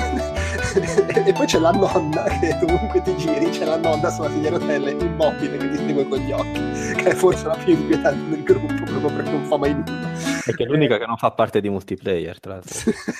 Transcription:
0.00 0.31 D2 loud
0.00 0.35 D3 medium
0.00 0.35 A3 medium
0.00 0.19 D4 medium
0.00 0.36 D4 loud
0.00 0.36 F#4 medium
0.00 0.18 F#5 loud
0.19 0.37 D4 medium
0.19 0.36 E5 loud
0.36 1.13 E2 loud
0.36 1.11 E2 medium
0.36 0.92 G3 medium
0.36 0.57 D5 medium
0.58 1.11 B3 medium
0.58 0.68 B4 loud
0.76 0.96 E3 medium
0.76 0.97 G3 medium
0.76 0.97 B3 medium
0.76 1.31 E4 medium
0.76 0.96 E4 medium
0.97 1.15 B3 soft
0.97 1.14 E4 medium
0.97 1.49 G4 medium
1.14 1.51 E3 medium
1.14 1.51 G3 loud
1.14 1.70 B3 medium
1.14 1.52 B3 loud
1.14 1.52 E4 medium
1.14 1.35 G5 medium
1.36 1.88 E4 medium
1.36 1.52 A5 loud
1.53 1.78 B1 medium
1.53 1.92 B2 loud
1.53 2.08 G3 medium
1.53 1.73 B5 loud
1.74 1.91 G5 loud
1.91 2.24 F#2 medium
1.91 2.29 B2 medium
1.91 2.47 E4 medium
1.91 2.12 A5 loud
2.13 2.65 G4 medium
2.13 2.29 G#5 loud
2.30 2.62 E2 loud
2.30 2.67 C#3 medium
2.30 2.68 B3 medium
2.30 2.51 G5 medium
2.51 2.69 E4 medium
2.51 2.68 E5 loud
2.68 3.44 D2 loud
2.68 3.05 D3 medium
2.68 2.90 D4 medium
2.68 3.24 F#5 loud
2.90 3.29 D4 medium
3.06 3.43 D3 medium
3.06 3.44 A3 medium
3.06 3.45 A3 medium
3.06 3.44 D4 medium
3.06 3.44 F#4 medium
3.27 4.23 D4 medium
3.27 3.45 E5 loud
3.45 3.66 D3 loud
3.45 3.54 G3 medium
3.45 3.66 A3 medium
3.45 3.67 D4 medium
3.45 3.65 F#4 loud
3.45 3.66 D5 medium
3.54 3.84 A3 medium
3.66 4.19 D3 medium
3.66 3.84 D4 medium
3.66 3.83 F#4 medium
3.66 3.83 E5 loud
3.84 4.60 A1 medium
3.84 4.58 A2 medium
3.84 3.93 G3 medium
3.84 4.87 F#5 loud
3.93 4.23 A3 medium
4.22 4.43 D3 medium
4.22 4.43 A3 medium
4.22 4.43 D4 medium
4.22 4.44 D4 medium
4.22 4.42 F#4 loud
4.43 4.61 D4 medium
4.43 4.60 D4 medium
4.43 4.60 F#4 medium
4.60 4.98 D3 medium
4.60 4.98 A3 medium
4.60 4.98 D4 medium
4.60 4.82 D4 medium
4.60 4.99 F#4 loud
4.83 5.00 D4 medium
4.99 5.76 D2 medium
4.99 5.37 D3 medium
4.99 5.22 A3 medium
5.22 5.62 B3 loud
5.39 5.76 D3 medium
5.39 5.76 A3 medium
5.39 5.76 D4 loud
5.39 5.77 F#4 medium
5.60 5.96 C#4 medium
5.77 5.98 D3 medium
5.77 5.98 A3 medium
5.77 5.98 D4 medium
5.77 5.97 F#4 loud
5.98 6.16 D4 soft
5.98 6.15 F#4 medium
6.16 6.92 A1 medium
6.16 6.90 A2 medium
6.16 6.36 D4 medium
6.38 6.56 D4 medium
6.54 6.91 D3 medium
6.54 6.92 A3 medium
6.54 6.95 B3 medium
6.54 6.92 D4 medium
6.54 6.93 F#4 medium
6.93 7.30 D3 medium
6.93 7.31 A3 medium
6.93 7.22 A3 medium
6.93 7.31 D4 loud
6.93 7.31 F#4 loud
7.32 8.08 D2 loud
7.32 7.70 D3 medium
7.32 7.54 A3 medium
7.54 7.93 B3 loud
7.71 7.91 D3 medium
7.71 7.92 A3 medium
7.71 7.92 D4 medium
7.71 7.92 F#4 medium
7.93 8.28 C#4 loud
7.93 8.10 D4 soft
7.93 8.09 F#4 medium
8.10 8.30 D3 loud
8.10 8.31 A3 loud
8.10 8.31 D4 loud
8.10 8.30 F#4 medium
8.31 8.49 D4 soft
8.31 8.48 F#4 medium
8.48 9.25 A1 medium
8.48 9.22 A2 loud
8.48 8.68 D4 medium
8.69 8.87 C#4 medium
8.87 9.24 D3 medium
8.87 9.25 A3 medium
8.87 9.07 B3 medium
8.87 9.25 D4 medium
8.87 9.25 F#4 medium
9.08 9.26 B3 medium
9.25 9.46 D3 medium
9.25 9.46 A3 medium
9.25 9.54 A3 medium
9.25 9.46 D4 medium
9.25 9.46 F#4 medium
9.47 9.65 D4 soft
9.47 9.64 F#4 medium
9.64 10.40 E2 medium
9.64 10.38 E2 medium
9.64 9.84 A3 medium
9.87 10.22 B3 loud
10.02 10.23 E3 medium
10.02 10.23 G3 medium
10.02 10.23 B3 medium
10.02 10.21 E4 medium
10.22 10.41 B3 soft
10.22 10.41 C#4 loud
10.22 10.40 E4 medium

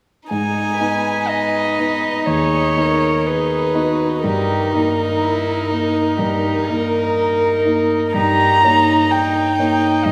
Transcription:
0.29 0.79 G#2 soft
0.29 4.19 D#4 soft
0.29 0.77 D#4 soft
0.29 1.30 G#5 medium
0.80 1.74 B3 soft
0.80 1.75 D#4 soft
0.80 2.24 B4 soft
0.80 1.75 D#5 soft
1.28 2.28 D#5 soft
1.78 2.23 B3 soft
1.78 2.24 D#4 soft
1.78 2.24 D#5 soft
2.26 2.75 D#2 soft
2.26 2.79 G#4 soft
2.26 3.28 C#5 medium
2.76 3.71 B3 soft
2.76 3.71 D#4 soft
2.76 3.28 A#4 soft
2.76 3.71 D#5 soft
3.26 3.77 G#4 soft
3.26 4.22 B4 medium
3.74 4.20 B3 soft
3.74 4.20 D#4 soft
3.74 4.24 F#4 soft
3.74 4.20 D#5 soft
4.23 4.72 G2 soft
4.23 8.10 D#4 soft
4.23 4.74 G4 soft
4.23 7.61 A#4 medium
4.73 5.66 A#3 soft
4.73 5.23 D#4 soft
4.73 5.67 D#4 soft
4.73 5.67 D#5 soft
5.22 5.69 E4 soft
5.69 6.15 A#3 soft
5.69 6.18 D#4 soft
5.69 6.15 D#4 soft
5.69 6.15 D#5 soft
6.17 6.66 G2 soft
6.17 6.68 G4 soft
6.66 7.62 A#3 soft
6.66 7.62 D#4 soft
6.66 8.16 A#4 medium
6.66 7.62 D#5 soft
7.65 8.10 A#3 soft
7.65 8.10 D#4 soft
7.65 8.10 D#5 soft
8.13 8.61 G2 soft
8.13 10.12 D#4 soft
8.13 8.65 G4 medium
8.13 9.13 A#5 medium
8.64 9.54 A#3 soft
8.64 9.11 D#4 soft
8.64 9.55 D#4 soft
8.64 9.55 C#5 soft
9.11 10.12 D#4 medium
9.11 10.07 G5 medium
9.59 10.01 A#3 soft
9.59 10.01 D#4 soft
9.59 10.02 C#5 soft
10.05 10.12 G2 soft
10.05 10.12 D#5 medium

